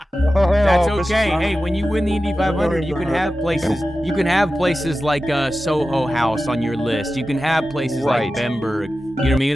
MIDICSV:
0, 0, Header, 1, 6, 480
1, 0, Start_track
1, 0, Tempo, 566038
1, 110, Time_signature, 4, 2, 24, 8
1, 7950, End_track
2, 0, Start_track
2, 0, Title_t, "Bronze metallophone"
2, 0, Program_c, 0, 11
2, 236, Note_on_c, 0, 74, 29
2, 353, Note_off_c, 0, 74, 0
2, 472, Note_on_c, 0, 76, 25
2, 591, Note_off_c, 0, 76, 0
2, 714, Note_on_c, 0, 81, 33
2, 830, Note_on_c, 0, 85, 34
2, 832, Note_off_c, 0, 81, 0
2, 950, Note_off_c, 0, 85, 0
2, 1187, Note_on_c, 0, 80, 31
2, 1309, Note_off_c, 0, 80, 0
2, 1429, Note_on_c, 0, 76, 27
2, 1550, Note_off_c, 0, 76, 0
2, 1671, Note_on_c, 0, 76, 27
2, 1789, Note_on_c, 0, 80, 39
2, 1791, Note_off_c, 0, 76, 0
2, 1910, Note_off_c, 0, 80, 0
2, 2153, Note_on_c, 0, 69, 26
2, 2272, Note_off_c, 0, 69, 0
2, 2393, Note_on_c, 0, 74, 28
2, 2512, Note_off_c, 0, 74, 0
2, 2633, Note_on_c, 0, 74, 30
2, 2752, Note_off_c, 0, 74, 0
2, 2753, Note_on_c, 0, 73, 40
2, 2872, Note_off_c, 0, 73, 0
2, 3115, Note_on_c, 0, 80, 31
2, 3233, Note_off_c, 0, 80, 0
2, 3352, Note_on_c, 0, 76, 29
2, 3471, Note_off_c, 0, 76, 0
2, 3594, Note_on_c, 0, 76, 31
2, 3712, Note_off_c, 0, 76, 0
2, 3712, Note_on_c, 0, 80, 34
2, 3831, Note_off_c, 0, 80, 0
2, 4075, Note_on_c, 0, 69, 27
2, 4193, Note_off_c, 0, 69, 0
2, 4315, Note_on_c, 0, 74, 32
2, 4432, Note_off_c, 0, 74, 0
2, 4553, Note_on_c, 0, 74, 32
2, 4669, Note_on_c, 0, 73, 38
2, 4672, Note_off_c, 0, 74, 0
2, 4790, Note_off_c, 0, 73, 0
2, 5025, Note_on_c, 0, 80, 32
2, 5148, Note_off_c, 0, 80, 0
2, 5269, Note_on_c, 0, 76, 31
2, 5390, Note_off_c, 0, 76, 0
2, 5510, Note_on_c, 0, 76, 24
2, 5627, Note_on_c, 0, 80, 32
2, 5630, Note_off_c, 0, 76, 0
2, 5749, Note_off_c, 0, 80, 0
2, 5990, Note_on_c, 0, 69, 29
2, 6110, Note_off_c, 0, 69, 0
2, 6232, Note_on_c, 0, 74, 27
2, 6351, Note_off_c, 0, 74, 0
2, 6468, Note_on_c, 0, 74, 33
2, 6588, Note_on_c, 0, 73, 33
2, 6589, Note_off_c, 0, 74, 0
2, 6709, Note_off_c, 0, 73, 0
2, 6944, Note_on_c, 0, 81, 31
2, 7067, Note_off_c, 0, 81, 0
2, 7908, Note_on_c, 0, 74, 47
2, 7950, Note_off_c, 0, 74, 0
2, 7950, End_track
3, 0, Start_track
3, 0, Title_t, "Bronze metallophone"
3, 0, Program_c, 1, 11
3, 114, Note_on_c, 1, 73, 40
3, 232, Note_off_c, 1, 73, 0
3, 354, Note_on_c, 1, 80, 22
3, 472, Note_off_c, 1, 80, 0
3, 596, Note_on_c, 1, 80, 43
3, 713, Note_off_c, 1, 80, 0
3, 953, Note_on_c, 1, 80, 28
3, 1070, Note_on_c, 1, 76, 37
3, 1072, Note_off_c, 1, 80, 0
3, 1190, Note_off_c, 1, 76, 0
3, 1310, Note_on_c, 1, 74, 35
3, 1430, Note_off_c, 1, 74, 0
3, 1553, Note_on_c, 1, 74, 37
3, 1672, Note_off_c, 1, 74, 0
3, 1912, Note_on_c, 1, 74, 35
3, 2031, Note_off_c, 1, 74, 0
3, 2031, Note_on_c, 1, 73, 42
3, 2151, Note_off_c, 1, 73, 0
3, 2274, Note_on_c, 1, 76, 24
3, 2392, Note_off_c, 1, 76, 0
3, 2508, Note_on_c, 1, 76, 38
3, 2629, Note_off_c, 1, 76, 0
3, 2871, Note_on_c, 1, 74, 30
3, 2991, Note_off_c, 1, 74, 0
3, 2991, Note_on_c, 1, 76, 46
3, 3110, Note_off_c, 1, 76, 0
3, 3238, Note_on_c, 1, 74, 36
3, 3354, Note_off_c, 1, 74, 0
3, 3475, Note_on_c, 1, 74, 37
3, 3593, Note_off_c, 1, 74, 0
3, 3837, Note_on_c, 1, 74, 33
3, 3954, Note_off_c, 1, 74, 0
3, 3959, Note_on_c, 1, 73, 35
3, 4075, Note_off_c, 1, 73, 0
3, 4198, Note_on_c, 1, 76, 28
3, 4314, Note_off_c, 1, 76, 0
3, 4436, Note_on_c, 1, 76, 44
3, 4553, Note_off_c, 1, 76, 0
3, 4796, Note_on_c, 1, 74, 30
3, 4913, Note_off_c, 1, 74, 0
3, 4918, Note_on_c, 1, 76, 36
3, 5034, Note_off_c, 1, 76, 0
3, 5156, Note_on_c, 1, 74, 33
3, 5273, Note_off_c, 1, 74, 0
3, 5400, Note_on_c, 1, 74, 41
3, 5515, Note_off_c, 1, 74, 0
3, 5760, Note_on_c, 1, 74, 35
3, 5875, Note_off_c, 1, 74, 0
3, 5876, Note_on_c, 1, 73, 39
3, 5993, Note_off_c, 1, 73, 0
3, 6116, Note_on_c, 1, 76, 28
3, 6233, Note_off_c, 1, 76, 0
3, 6359, Note_on_c, 1, 76, 44
3, 6475, Note_off_c, 1, 76, 0
3, 6717, Note_on_c, 1, 76, 33
3, 6834, Note_off_c, 1, 76, 0
3, 6840, Note_on_c, 1, 80, 38
3, 6955, Note_off_c, 1, 80, 0
3, 7075, Note_on_c, 1, 76, 50
3, 7193, Note_off_c, 1, 76, 0
3, 7795, Note_on_c, 1, 73, 67
3, 7913, Note_off_c, 1, 73, 0
3, 7950, End_track
4, 0, Start_track
4, 0, Title_t, "Bronze metallophone"
4, 0, Program_c, 2, 11
4, 111, Note_on_c, 2, 61, 36
4, 590, Note_on_c, 2, 68, 37
4, 591, Note_off_c, 2, 61, 0
4, 1065, Note_on_c, 2, 64, 43
4, 1070, Note_off_c, 2, 68, 0
4, 1548, Note_off_c, 2, 64, 0
4, 1552, Note_on_c, 2, 62, 40
4, 2027, Note_on_c, 2, 61, 39
4, 2031, Note_off_c, 2, 62, 0
4, 2506, Note_on_c, 2, 64, 39
4, 2509, Note_off_c, 2, 61, 0
4, 2985, Note_off_c, 2, 64, 0
4, 2995, Note_on_c, 2, 64, 41
4, 3472, Note_on_c, 2, 62, 46
4, 3473, Note_off_c, 2, 64, 0
4, 3951, Note_off_c, 2, 62, 0
4, 3956, Note_on_c, 2, 61, 39
4, 4432, Note_on_c, 2, 64, 37
4, 4433, Note_off_c, 2, 61, 0
4, 4904, Note_off_c, 2, 64, 0
4, 4914, Note_on_c, 2, 64, 41
4, 5387, Note_on_c, 2, 62, 46
4, 5392, Note_off_c, 2, 64, 0
4, 5866, Note_on_c, 2, 61, 37
4, 5869, Note_off_c, 2, 62, 0
4, 6347, Note_on_c, 2, 64, 38
4, 6348, Note_off_c, 2, 61, 0
4, 6829, Note_off_c, 2, 64, 0
4, 6835, Note_on_c, 2, 68, 39
4, 7308, Note_on_c, 2, 64, 43
4, 7313, Note_off_c, 2, 68, 0
4, 7781, Note_on_c, 2, 61, 67
4, 7789, Note_off_c, 2, 64, 0
4, 7950, Note_off_c, 2, 61, 0
4, 7950, End_track
5, 0, Start_track
5, 0, Title_t, "Kettle gongs"
5, 0, Program_c, 3, 14
5, 111, Note_on_c, 3, 61, 56
5, 152, Note_on_c, 3, 37, 82
5, 1517, Note_off_c, 3, 61, 0
5, 1549, Note_on_c, 3, 62, 38
5, 1617, Note_off_c, 3, 62, 0
5, 2035, Note_on_c, 3, 61, 52
5, 2514, Note_on_c, 3, 62, 31
5, 2582, Note_off_c, 3, 62, 0
5, 2977, Note_off_c, 3, 37, 0
5, 2993, Note_on_c, 3, 49, 52
5, 3439, Note_off_c, 3, 61, 0
5, 3953, Note_on_c, 3, 61, 50
5, 4398, Note_off_c, 3, 49, 0
5, 4428, Note_on_c, 3, 62, 35
5, 4496, Note_off_c, 3, 62, 0
5, 4909, Note_on_c, 3, 49, 61
5, 5358, Note_off_c, 3, 61, 0
5, 5389, Note_on_c, 3, 62, 31
5, 5457, Note_off_c, 3, 62, 0
5, 5866, Note_on_c, 3, 61, 55
5, 6316, Note_off_c, 3, 49, 0
5, 6348, Note_on_c, 3, 62, 30
5, 6416, Note_off_c, 3, 62, 0
5, 6829, Note_on_c, 3, 49, 51
5, 7274, Note_off_c, 3, 61, 0
5, 7309, Note_on_c, 3, 62, 40
5, 7377, Note_off_c, 3, 62, 0
5, 7785, Note_on_c, 3, 61, 47
5, 7831, Note_on_c, 3, 37, 76
5, 7950, Note_off_c, 3, 37, 0
5, 7950, Note_off_c, 3, 49, 0
5, 7950, Note_off_c, 3, 61, 0
5, 7950, End_track
6, 0, Start_track
6, 0, Title_t, "Bronze metallophone"
6, 0, Program_c, 4, 11
6, 110, Note_on_c, 4, 49, 33
6, 1068, Note_on_c, 4, 52, 32
6, 1070, Note_off_c, 4, 49, 0
6, 2028, Note_on_c, 4, 49, 30
6, 2029, Note_off_c, 4, 52, 0
6, 2986, Note_on_c, 4, 52, 34
6, 2989, Note_off_c, 4, 49, 0
6, 3948, Note_off_c, 4, 52, 0
6, 3950, Note_on_c, 4, 49, 32
6, 4910, Note_off_c, 4, 49, 0
6, 4916, Note_on_c, 4, 52, 39
6, 5869, Note_on_c, 4, 49, 28
6, 5873, Note_off_c, 4, 52, 0
6, 6830, Note_off_c, 4, 49, 0
6, 6834, Note_on_c, 4, 56, 31
6, 7792, Note_off_c, 4, 56, 0
6, 7794, Note_on_c, 4, 49, 58
6, 7950, Note_off_c, 4, 49, 0
6, 7950, End_track
0, 0, End_of_file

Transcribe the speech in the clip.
That's Oh, okay. Hey, when you win the Indy 500, you can have places. You can have places like uh, Soho House on your list. You can have places like Right. Bemberg. You know what I mean?